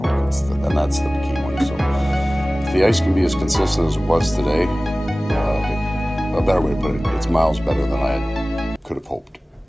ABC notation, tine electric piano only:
X:1
M:4/4
L:1/8
Q:1/4=137
K:C#m
V:1 name="Tine electric piano" clef=bass
C, E, G, C D C G, E, | C, E, G, C D C G, E, | G,, D, G, B, D B, G, D, | G,, D, G, B, D B, G, D, |
E, A, C E e E C A, |]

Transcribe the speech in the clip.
Like it's the, and that's the key one. So if the ice can be as consistent as it was today, uh, it, a better way to put it, it's miles better than I had, could have hoped.